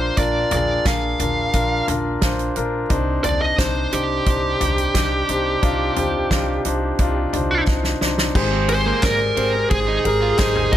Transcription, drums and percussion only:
0.17 kick, closed hi-hat
0.51 closed hi-hat, floor tom
0.85 kick, snare, closed hi-hat
1.20 closed hi-hat, floor tom
1.53 kick, closed hi-hat
1.88 closed hi-hat, floor tom
2.22 kick, snare, closed hi-hat
2.39 closed hi-hat
2.56 closed hi-hat
2.90 kick, closed hi-hat
3.24 closed hi-hat, floor tom
3.58 kick, snare, closed hi-hat
3.93 closed hi-hat
4.26 kick, closed hi-hat
4.61 closed hi-hat, floor tom
4.78 closed hi-hat
4.95 kick, snare, closed hi-hat
5.29 closed hi-hat
5.63 kick, closed hi-hat
5.96 closed hi-hat, floor tom
6.31 kick, snare, closed hi-hat
6.65 closed hi-hat
6.99 kick, closed hi-hat
7.33 closed hi-hat, floor tom
7.67 kick, snare
7.84 snare
8.01 snare
8.18 snare
8.35 kick, crash
8.69 ride
9.03 kick, snare, clap, ride
9.37 ride
9.71 kick, ride
10.05 ride
10.38 kick, snare, clap, ride
10.56 floor tom
10.72 kick, ride

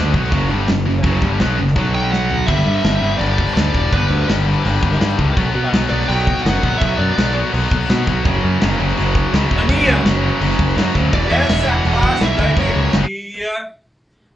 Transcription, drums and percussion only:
0.14 kick
0.24 snare
0.32 kick, open hi-hat
0.68 snare, open hi-hat
1.04 kick, open hi-hat
1.22 kick
1.39 snare, open hi-hat
1.68 snare
1.76 kick, open hi-hat
2.13 snare
2.31 floor tom
2.48 kick, crash
2.84 snare, crash
3.21 crash
3.38 kick
3.57 snare, crash
3.75 kick
3.93 kick, crash
4.29 snare, crash
4.65 crash
4.83 kick
4.93 snare
5.01 snare, crash
5.19 kick
5.37 kick, crash
5.73 snare, crash
6.01 snare
6.09 crash
6.27 kick
6.37 snare
6.46 snare, crash
6.63 kick
6.81 kick, crash
7.18 snare, crash
7.54 crash
7.71 kick
7.89 snare, crash
8.07 kick
8.25 kick, crash
8.61 snare, crash
8.89 snare
8.97 crash
9.15 kick
9.33 snare, crash
9.51 kick
9.69 kick, crash
10.05 snare, crash
10.41 crash
10.59 kick
10.69 snare
10.77 snare, crash
10.95 kick
11.13 kick, crash
11.49 snare, crash
11.85 crash
12.03 kick
12.13 snare
12.21 snare, crash
12.39 kick
12.57 kick, crash
12.93 snare, crash

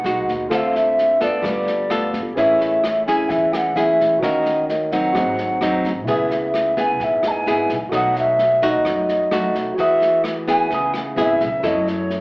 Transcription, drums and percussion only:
0.05 snare
0.28 kick, snare
0.51 kick, cross-stick, snare
0.75 snare
0.98 snare
1.21 kick, snare
1.44 kick, cross-stick, snare
1.67 snare
1.90 cross-stick, snare
2.13 kick, snare
2.37 kick, snare
2.60 snare
2.84 cross-stick, snare
3.07 kick, snare
3.30 kick, snare
3.53 cross-stick, snare
3.77 snare
4.00 kick, snare
4.23 kick, cross-stick, snare
4.45 snare
4.69 snare
4.92 kick, snare
5.15 kick, cross-stick, snare
5.38 snare
5.61 cross-stick, snare
5.84 kick, snare
6.07 kick, snare
6.30 snare
6.54 cross-stick, snare
6.77 kick, snare
7.00 kick, snare
7.23 cross-stick, snare
7.47 snare
7.69 kick, snare
7.92 kick, cross-stick, snare
8.16 snare
8.39 snare
8.62 kick, snare
8.85 kick, cross-stick, snare
9.08 snare
9.31 cross-stick, snare
9.55 kick, snare
9.78 kick, snare
10.01 snare
10.24 cross-stick, snare
10.48 kick, snare
10.71 kick, snare
10.94 cross-stick, snare
11.18 snare
11.40 kick, snare
11.64 kick, cross-stick, snare
11.87 snare
12.10 snare

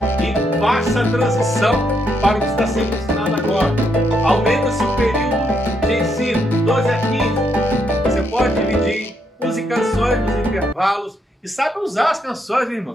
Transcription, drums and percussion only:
0.02 high conga
0.18 cowbell, high conga, low timbale, low agogo, short guiro
0.36 cowbell, high conga, short guiro
0.52 cowbell, high conga, low conga, low agogo, long guiro
0.71 high conga
0.86 cowbell, high conga, low timbale, low agogo, short guiro
1.04 cowbell, high conga, short guiro
1.21 cowbell, high conga, low agogo, long guiro
1.39 high conga
1.55 cowbell, high conga, low timbale, low agogo, short guiro
1.73 cowbell, high conga, low agogo, short guiro
1.90 cowbell, high conga, long guiro
2.07 high conga, low agogo
2.24 cowbell, high conga, low timbale, low agogo, short guiro
2.41 cowbell, short guiro
2.58 cowbell, high bongo, high conga, low agogo, long guiro
2.69 high bongo
2.76 high conga
2.80 high bongo
2.92 cowbell, high bongo, low timbale, low agogo, short guiro
3.09 cowbell, low conga, high timbale, short guiro
3.26 cowbell, low bongo, low conga, low agogo, long guiro
3.37 low bongo
3.44 low conga, high timbale
3.48 low bongo
3.60 cowbell, low bongo, low conga, low timbale, low agogo, short guiro
3.78 cowbell, low conga, low timbale, short guiro
3.83 low bongo
3.94 cowbell, high conga, low agogo, long guiro
4.13 high conga
4.29 cowbell, high conga, low timbale, low agogo, short guiro
4.46 cowbell, high conga, low agogo, short guiro
4.63 cowbell, high conga, long guiro
4.80 high conga, low agogo
4.97 cowbell, high conga, low timbale, low agogo, short guiro
5.15 cowbell, high conga, short guiro
5.31 cowbell, high conga, low agogo, long guiro
5.49 high conga
5.66 cowbell, high conga, low timbale, low agogo, short guiro
5.83 cowbell, high conga, short guiro
6.00 cowbell, high conga, low conga, low agogo, long guiro
6.17 high conga
6.34 cowbell, high conga, low timbale, low agogo, short guiro
6.51 cowbell, short guiro
6.68 cowbell, high conga, low agogo, long guiro
6.86 high conga
7.03 cowbell, high conga, low timbale, low agogo, short guiro
7.20 cowbell, low agogo, short guiro
7.36 cowbell, high conga, long guiro
7.54 high conga, low agogo
7.71 cowbell, high conga, low timbale, low agogo, short guiro
7.88 cowbell, high conga, short guiro
8.04 cowbell, high conga, high timbale, long guiro
8.39 cowbell, high conga, high timbale, long guiro
8.56 cowbell, high conga, high timbale, long guiro
8.73 cowbell, high conga, high timbale, long guiro
9.42 cowbell, high conga, low agogo
9.58 high conga
9.76 cowbell, high conga, low timbale, low agogo
9.93 cowbell, high conga, low agogo
10.11 cowbell, high conga
10.27 high conga, low agogo
10.44 cowbell, high conga, low timbale, low agogo
10.61 cowbell

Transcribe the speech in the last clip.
e faça a transição para o que está sendo ensinado agora. Aumenta-se o período de ensino, 12 a 15. Você pode dividir, use canções nos intervalos e sabe usar as canções, meu irmão.